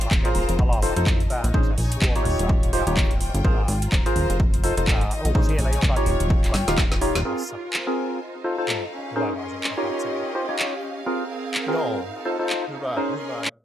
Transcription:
Already playing: F4 C5
0.01 closed hi-hat
0.07 D#1 A#5, kick
0.11 clap
0.25 F4 G#4 A#4 C5, closed hi-hat
0.35 D#1, open hi-hat
0.49 F1, closed hi-hat
0.59 kick
0.66 D#5
0.73 closed hi-hat
0.81 D#4 F4 A4 C5 A5, open hi-hat
0.96 F1 D#4 F4 A4 C5, closed hi-hat
1.06 kick, clap
1.20 closed hi-hat
1.30 D#4, open hi-hat
1.42 A#1 C#5, closed hi-hat
1.54 A#1 C#4 D#4 G#4 C5, kick
1.74 A#1 G#5, open hi-hat
1.92 closed hi-hat
2.02 F1, kick, clap
2.15 D#4 F4 G4 C#5, closed hi-hat
2.25 D#1 F4, open hi-hat
2.39 D#1, closed hi-hat
2.49 kick
2.63 closed hi-hat
2.73 D#4 F4 G4 C5, open hi-hat
2.80 G5
2.87 D#1 D#4 F4 G4 C#5, closed hi-hat
2.97 kick, clap
3.11 closed hi-hat
3.21 open hi-hat
3.34 G1, closed hi-hat
3.44 G#1 F4 G#4 A#4 C5, kick
3.68 G#1, open hi-hat
3.82 closed hi-hat
3.88 C5 A#5
3.92 D#1, kick, clap
4.06 F4 G#4 A#4 C5, closed hi-hat
4.16 D#1, open hi-hat
4.30 F1, closed hi-hat
4.40 kick
4.54 closed hi-hat
4.64 D#4 F4 A4 C5, open hi-hat
4.73 D#5 A5
4.77 F1 D#4 F4 A4 C5, closed hi-hat
4.87 kick, clap
5.01 closed hi-hat
5.11 D#4, open hi-hat
5.25 A#1 C#5, closed hi-hat
5.35 A#1 C#4 D#4 G#4 C5, kick
5.49 closed hi-hat
5.55 A#1 G#5, open hi-hat
5.73 closed hi-hat
5.83 F1, kick, clap
5.96 D#4 F4 G4 C#5, closed hi-hat
6.06 D#1 F4, open hi-hat
6.20 D#1, closed hi-hat
6.30 G5, kick
6.44 clap, closed hi-hat
6.54 G1, snare, open hi-hat
6.68 D#1 D#4 F4 G4 F5, snare, closed hi-hat
6.78 kick, snare, clap
6.92 snare, closed hi-hat
7.01 D#4 F4 G4 C#5, open hi-hat
7.15 D#1, snare, closed hi-hat
7.25 C4 F4 G#4 A#4
7.42 A#4
7.69 C5 G#5
7.73 clap
7.87 C4 F4 G#4 A#4
8.20 D#4
8.44 D#4 F4 A4 C5
8.54 A4 F5
8.58 D#4 F4 A4 C5
8.69 clap
8.92 C#4
8.96 G#4
9.16 C#4 D#4 G#4 A#4 C5
9.36 A#4 D#5 C6
9.64 clap
9.77 D#4 F4 G4 C#5
10.04 G4
10.35 D#4 F4 G4 C5
10.42 F5
10.49 D#4 F4 G4 C#5
10.59 clap
11.06 C4 F4 G#4 A#4
11.25 G#4 A#4
11.54 clap
11.68 C4 F4 G#4 A#4
12.02 D#4
12.15 A4
12.25 D#4 F4 A4 C5
12.39 D#4 F4 A4 C5
12.50 clap
12.73 C#4
12.90 G#4
12.97 C#4 D#4 G#4 A#4 C5
13.16 A#4 D#5 C6
13.45 clap

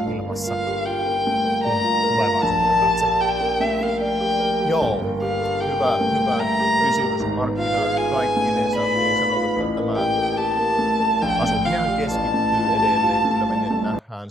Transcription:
0.06 G1
0.27 A#3
0.45 F4 F5
0.67 G4
0.86 F4 G5
1.06 A#3
1.27 A3
1.45 A#3
1.64 D5 A#5
1.84 F4
2.04 A#4
2.23 F4
2.42 A#1 A5
2.62 A#3
2.82 G4
3.01 A4
3.21 G4 G5
3.41 A#3
3.60 A3 E5
3.81 A#3 F5
4.01 D5 G5
4.20 G4
4.40 A#4
4.60 G4
4.81 G1
5.01 A#3
5.22 G4 F5
5.41 A4
5.61 G4 G5
5.81 A#3
6.01 A3
6.21 A#3
6.39 E5 A#5
6.60 G4
6.80 A#4
7.00 G4
7.20 G#1
7.39 B3
7.58 F4 F5
7.78 G#4
7.97 F4 G#5
8.17 B3
8.36 A3
8.56 B3
8.75 D5 B5
8.96 F4
9.16 B4
9.36 F4
9.56 A1
9.77 A#3
9.96 G4 G5
10.17 A4
10.37 G4 A5
10.57 A#3
10.79 A3
11.00 A#3
11.22 A#1 G5
11.43 A3
11.65 F4 F5
11.88 G4
12.10 A1 A5
12.34 A3
12.56 F4
12.80 G4
13.03 F4
13.25 A3
13.48 G3
13.71 A3
13.93 A1

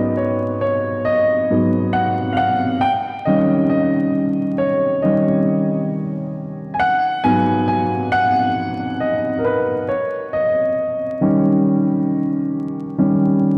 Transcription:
Already playing: G#2 F#3 B3 D#5
0.17 C#5
0.61 C#5
1.05 D#5
1.50 G#2 F#3 B3
1.93 F#5
2.33 F5
2.37 F#5
2.81 G5
3.25 D#3 G3 C#4 D#5
3.69 D#5
4.58 C#5
5.02 D#3 G3 C#4 D#5
6.74 G#5
6.79 F#5
7.24 G#2 F#3 B3 G#5
7.68 G#5
8.12 F#5
9.00 D#5
9.39 A#4
9.44 B4
9.88 C#5
10.33 D#5
11.21 D#3 G3 C#4
12.98 D#3 G3 C#4

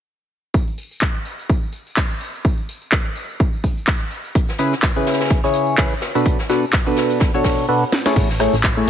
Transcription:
0.54 kick, tambourine
0.68 tambourine
0.78 tambourine
0.91 tambourine
1.01 kick, clap, tambourine
1.15 tambourine
1.25 tambourine
1.40 tambourine
1.50 kick, tambourine
1.63 tambourine
1.73 tambourine
1.87 tambourine
1.97 kick, clap, tambourine
2.11 tambourine
2.20 tambourine
2.34 tambourine
2.45 kick, tambourine
2.58 tambourine
2.69 tambourine
2.82 tambourine
2.92 kick, clap, tambourine
3.05 tambourine
3.16 tambourine
3.29 tambourine
3.40 kick, tambourine
3.53 tambourine
3.64 kick, tambourine
3.77 tambourine
3.87 kick, clap, tambourine
4.01 tambourine
4.11 tambourine
4.25 tambourine
4.35 kick, closed hi-hat, tambourine
4.48 snare, tambourine
4.58 C#3 C#4 E4 G#4 B4, snare, closed hi-hat, tambourine
4.73 snare, tambourine
4.82 kick, snare, clap, closed hi-hat, tambourine
4.95 C#3 C#4 E4 G#4 B4, tambourine
5.07 snare, closed hi-hat, tambourine
5.13 snare, closed hi-hat
5.20 snare, closed hi-hat, tambourine
5.25 snare, closed hi-hat
5.30 kick, closed hi-hat, tambourine
5.44 C#3 C#4 E4 G#4 C#5, snare, tambourine
5.54 closed hi-hat, tambourine
5.67 tambourine
5.78 C#3 C#4 B4, kick, snare, clap, closed hi-hat, tambourine
5.92 tambourine
6.02 snare, closed hi-hat, tambourine
6.15 B2 D4 F#4 A4 B4, closed hi-hat, tambourine
6.26 kick, closed hi-hat, tambourine
6.39 snare, tambourine
6.49 B2 D4 F#4 A4 B4, snare, closed hi-hat, tambourine
6.63 tambourine
6.73 kick, snare, clap, closed hi-hat, tambourine
6.86 B2 D4 F#4 A4 B4, tambourine
6.96 snare, closed hi-hat, tambourine
7.10 closed hi-hat, tambourine
7.20 kick, snare, closed hi-hat, tambourine
7.34 B2 D4 F#4 A4 C#5, tambourine
7.44 kick, snare, open hi-hat, tambourine
7.58 tambourine
7.69 B2 D4 F#4 A4 B4
7.92 snare
8.06 A3 E4 G#4 A4 C#5, snare
8.16 A1, kick, closed hi-hat, crash, tambourine
8.30 snare, tambourine
8.39 A3 E4 G#4 A4 C#5, cross-stick, snare, closed hi-hat, open hi-hat
8.53 A1, snare, closed hi-hat, tambourine
8.63 kick, snare, clap, closed hi-hat, tambourine
8.77 A3 E4 G#4 A4 C#5, tambourine

